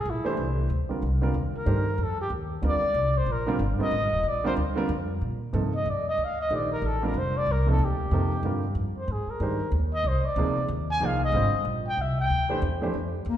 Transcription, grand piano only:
0.24 E3 A3 D4 G4 C5
0.89 D3 G3 C4 F4 A#4
1.21 D3 G3 C4 F4 A#4
1.65 D#3 A3 D4 G4 C5
2.62 D3 G3 C4 F4 A#4
3.46 D3 G3 C4 F4 A#4
3.78 D3 G3 C4 F4 A#4
4.44 D3 G3 C4 F4 A#4
4.76 D3 G3 C4 F4 A#4
5.53 C3 F3 A#3 D#4 A4
6.50 D#3 A3 D4 G4 C5
7.02 D3 G3 C4 F4 A#4
7.66 C3 F3 A#3 D#4 A4
8.12 C3 F3 A#3 D#4 A4
8.44 D3 G3 C4 F4 A#4
9.41 D#3 G#3 D4 G4 C5
10.37 C3 F3 A#3 D#4 G#4
11.01 F3 A#3 D#4 G#4 D5
11.34 D3 G3 C4 F4 C5
12.49 E3 A3 D4 G4 C5
12.81 F2 E3 A3 D4 G4 C5

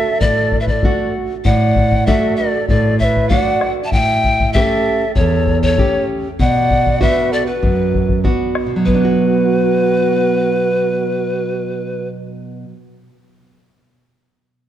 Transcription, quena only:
Already playing: A4
0.22 A4 B4
0.62 B4
0.67 B4
0.71 A4
1.46 D5
2.07 A4
2.39 A4
2.69 A4
3.00 B4 C#5
3.32 D5
3.85 E5
3.93 F#5
3.98 E5
4.56 B4
4.60 A4
5.19 A4
5.65 A4
6.41 D5
7.02 B4
7.32 A4
7.45 F#4 G4
8.86 F#4

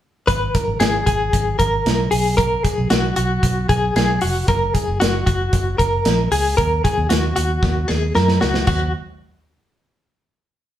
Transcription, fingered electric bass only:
0.29 G#1
0.68 G#1
0.80 G#1
1.07 G#1
1.34 G#1
1.60 G#1
1.86 B1
2.12 B1
2.78 B1
2.91 B1
3.18 B1
3.43 B1
3.70 B1
3.96 B1
4.23 F1
4.48 F#1
4.88 F#1
5.02 F#1
5.27 F#1
5.53 F#1
5.80 F#1
6.06 A#1
6.32 C#2
6.59 D#2
6.98 D#2
7.10 D#2
7.37 D#2
7.63 D#2
7.90 D#2
8.16 F#2
8.42 C#2
8.68 D#2

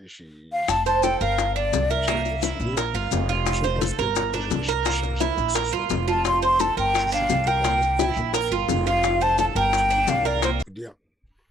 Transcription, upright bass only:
0.68 F1
1.21 G1
1.72 C2
2.59 A#1
2.94 G1
3.11 F1
3.98 G1
4.50 C2
5.37 A#1
5.73 G1
5.90 F1
6.77 G1
7.29 C2
8.16 A#1
8.51 G1
8.68 F1
9.55 G1
10.07 C2

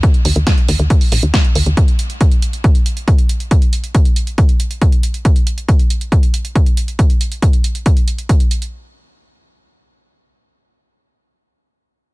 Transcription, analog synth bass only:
0.25 D#2
0.36 D#2
0.68 D#2
0.79 D#2
1.12 A#1
1.23 D#2
1.55 D#2
1.66 D#2

